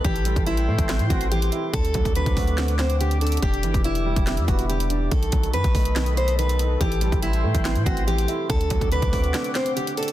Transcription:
Already playing: analog synth pad A4
0.04 808-style bass A1, grand piano E3, steel-string acoustic guitar G4, analog synth pad G5 C6, kick, closed hi-hat
0.16 closed hi-hat
0.25 grand piano G3, closed hi-hat
0.36 808-style bass A1, kick, closed hi-hat
0.47 grand piano E3, steel-string acoustic guitar E4, closed hi-hat
0.57 closed hi-hat
0.68 808-style bass A2, grand piano A3
0.78 808-style bass A1, kick, closed hi-hat
0.89 grand piano E3, snare, clap, closed hi-hat
0.99 808-style bass A2, closed hi-hat
1.10 808-style bass A1, grand piano C4, steel-string acoustic guitar F#4, kick, closed hi-hat
1.21 closed hi-hat
1.31 grand piano E3, steel-string acoustic guitar G4, closed hi-hat
1.42 closed hi-hat
1.52 grand piano E4, closed hi-hat
1.73 808-style bass D2, grand piano D3, analog synth pad C4 F#5 D6, steel-string acoustic guitar A4, kick, closed hi-hat
1.85 closed hi-hat
1.94 808-style bass D2, grand piano F#3, kick, closed hi-hat
2.05 kick, closed hi-hat
2.15 grand piano D3, steel-string acoustic guitar B4, closed hi-hat
2.26 808-style bass D2, kick, closed hi-hat
2.37 grand piano A3, kick, open hi-hat
2.47 closed hi-hat
2.58 grand piano D3, snare, clap, closed hi-hat
2.68 closed hi-hat
2.79 grand piano C4, steel-string acoustic guitar C5, snare, clap, closed hi-hat
2.90 closed hi-hat
3.00 grand piano D3, steel-string acoustic guitar G4, closed hi-hat
3.11 closed hi-hat
3.21 grand piano D4, steel-string acoustic guitar A4, closed hi-hat
3.27 closed hi-hat
3.32 closed hi-hat
3.37 closed hi-hat
3.42 808-style bass E1, grand piano D3, analog synth pad G4 E5, steel-string acoustic guitar G4, kick, closed hi-hat
3.54 closed hi-hat
3.63 808-style bass G1, grand piano E3, closed hi-hat
3.74 808-style bass E1, kick, closed hi-hat
3.84 grand piano D3, steel-string acoustic guitar E4, closed hi-hat
3.95 closed hi-hat
4.06 grand piano G3
4.16 808-style bass E1, kick, closed hi-hat
4.27 grand piano D3, snare, clap, closed hi-hat
4.37 808-style bass E2, closed hi-hat
4.48 808-style bass E1, grand piano B3, steel-string acoustic guitar F#4, kick, closed hi-hat
4.59 closed hi-hat
4.69 grand piano D3, steel-string acoustic guitar G4, closed hi-hat
4.80 closed hi-hat
4.90 grand piano D4, closed hi-hat
5.11 808-style bass B1, grand piano D#3, steel-string acoustic guitar A4, analog synth pad A4 D#5 B5, kick, closed hi-hat
5.23 closed hi-hat
5.32 808-style bass B1, grand piano F#3, kick, closed hi-hat
5.43 closed hi-hat
5.53 808-style bass F#2, grand piano D#3, steel-string acoustic guitar B4, closed hi-hat
5.64 808-style bass B1, kick, closed hi-hat
5.75 808-style bass B1, grand piano A3, kick, open hi-hat
5.85 closed hi-hat
5.96 grand piano D#3, snare, clap, closed hi-hat
6.06 closed hi-hat
6.17 grand piano B3, steel-string acoustic guitar C5, closed hi-hat
6.28 closed hi-hat
6.38 grand piano D#3, steel-string acoustic guitar B4, closed hi-hat
6.49 closed hi-hat
6.59 grand piano D#4, closed hi-hat
6.80 808-style bass A1, grand piano E3, steel-string acoustic guitar G4, analog synth pad G5 C6, kick, closed hi-hat
6.92 closed hi-hat
7.01 grand piano G3, closed hi-hat
7.12 808-style bass A1, kick, closed hi-hat
7.22 grand piano E3, steel-string acoustic guitar E4, closed hi-hat
7.33 closed hi-hat
7.44 808-style bass A2, grand piano A3
7.55 808-style bass A1, kick, closed hi-hat
7.65 grand piano E3, snare, clap, closed hi-hat
7.75 808-style bass A2, closed hi-hat
7.86 808-style bass A1, grand piano C4, steel-string acoustic guitar F#4, kick, closed hi-hat
7.97 closed hi-hat
8.07 grand piano E3, steel-string acoustic guitar G4, closed hi-hat
8.18 closed hi-hat
8.28 grand piano E4, closed hi-hat
8.49 808-style bass D2, grand piano D3, analog synth pad C4 F#5 D6, steel-string acoustic guitar A4, kick, closed hi-hat
8.61 closed hi-hat
8.70 808-style bass D2, grand piano F#3, kick, closed hi-hat
8.81 kick, closed hi-hat
8.91 grand piano D3, steel-string acoustic guitar B4, closed hi-hat
9.02 808-style bass D2, kick, closed hi-hat
9.13 grand piano A3, kick, open hi-hat
9.24 closed hi-hat
9.34 grand piano D3, snare, clap, closed hi-hat
9.44 closed hi-hat
9.55 grand piano C4, steel-string acoustic guitar C5, snare, clap, closed hi-hat
9.66 closed hi-hat
9.76 grand piano D3, steel-string acoustic guitar G4, closed hi-hat
9.87 closed hi-hat
9.97 grand piano D4, steel-string acoustic guitar A4, closed hi-hat
10.03 closed hi-hat
10.08 closed hi-hat

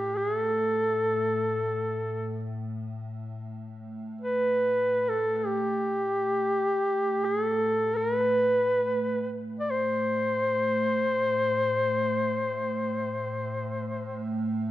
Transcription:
Already playing: ambient pad A2, duduk G4
0.17 duduk G#4
0.37 duduk A4
3.56 ambient pad A2
4.21 duduk B4
5.09 duduk A4
5.37 duduk A4
5.46 duduk G4
7.25 duduk G#4
7.44 duduk A4
7.96 duduk A#4
8.15 duduk B4
9.60 duduk D5
9.71 duduk C5

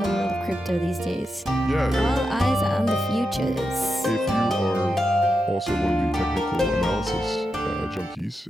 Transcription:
Already playing: steel-string acoustic guitar F4 A#4 D5
0.04 upright bass F2, bouzouki D3 F4, steel-string acoustic guitar F3
0.51 steel-string acoustic guitar F4 A#4 D5
0.99 steel-string acoustic guitar F4 A#4 D5
1.46 upright bass C2, bouzouki D#3 G4, steel-string acoustic guitar C4
1.91 bouzouki F3 A4, steel-string acoustic guitar D#4 G4 C5
2.16 bouzouki A3 C5
2.40 upright bass G2, bouzouki G3 D5, steel-string acoustic guitar G3
2.87 bouzouki C4 D#5, steel-string acoustic guitar G4 C5 D#5
3.34 upright bass C2, steel-string acoustic guitar C4
3.57 bouzouki G3 A#4
3.81 steel-string acoustic guitar G4 C5 D#5
4.04 bouzouki A3 C5
4.27 upright bass G2, bouzouki G3 D5, steel-string acoustic guitar G3
4.51 bouzouki C4 D#5
4.75 steel-string acoustic guitar G4 C5 G5
4.97 bouzouki D4 F5
5.22 steel-string acoustic guitar G4 C5 D#5
5.66 upright bass D2, bouzouki D3 F4, steel-string acoustic guitar D4
6.14 bouzouki D#3 G4, steel-string acoustic guitar A4 D5 F#5
6.36 bouzouki G3 A#4
6.59 upright bass A1, steel-string acoustic guitar A3, bouzouki A3 C5
6.83 bouzouki G3 A#4
7.07 bouzouki F3 A4, steel-string acoustic guitar A4 D5 F#5
7.53 upright bass D2, bouzouki D3 G4, steel-string acoustic guitar D4
7.99 steel-string acoustic guitar A4 D5 F#5

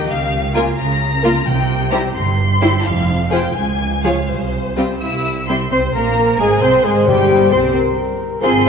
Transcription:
0.08 double bass section C#2, cello section C#3, violin section F5
0.55 viola section A#3 F4, violin section F4 A#4 G#5
0.77 double bass section C#2, cello section C#3, violin section A#5
1.23 viola section A#3 F4, violin section F4 A#4
1.46 double bass section C2, timpani C3, cello section C3, violin section G5
1.90 viola section G3 E4, violin section G4 C5 A#5
2.15 double bass section G1, cello section G2, violin section C6
2.62 viola section G3 E4, violin section G4 C5
2.85 double bass section F1, cello section F2, violin section F5
3.31 viola section F3 F4, violin section G#4 C5 G5
3.54 cello section C#2, double bass section C#2, violin section G#5
4.04 viola section F3 F4, violin section G#4 C#5 F5
4.28 cello section C2, double bass section C2, violin section C5
4.77 viola section G3 C4, violin section F4 G4
4.99 double bass section C2, cello section C2 E4, violin section E6
5.47 viola section G3 C4, cello section C4, violin section E4 G4 C6
5.71 double bass section C2, viola section C4, bassoon C4, cello section C4, clarinet C5, violin section C5 C6, flute section C6
5.93 double bass section A#1, bassoon A#3, viola section A#3, cello section A#3, clarinet A#4, violin section A#4 A#5, flute section A#5
6.38 double bass section G#1, cello section G#3, bassoon G#3, viola section G#3, clarinet G#4, violin section G#4 G#5, french horn section C5, flute section G#5
6.61 double bass section C2, bassoon C4, viola section C4, cello section C4, violin section C5 C6, clarinet C5, flute section C6
6.84 double bass section G#1, bassoon G#3, cello section G#3, viola section G#3, clarinet G#4, violin section G#4 G#5, flute section G#5
7.07 double bass section G1, timpani G2, bassoon G3, cello section G3, viola section G3, clarinet G4, violin section G4 G5, flute section G5
7.50 double bass section C2, bassoon C4, cello section C4, viola section C4, clarinet C5, violin section C5 C6, flute section C6
7.74 french horn section A#4
8.41 double bass section G#1, bassoon F3, cello section C4, viola section C4 F4, french horn section G#4, violin section G#4 C5 C6, clarinet C5, flute section G#5

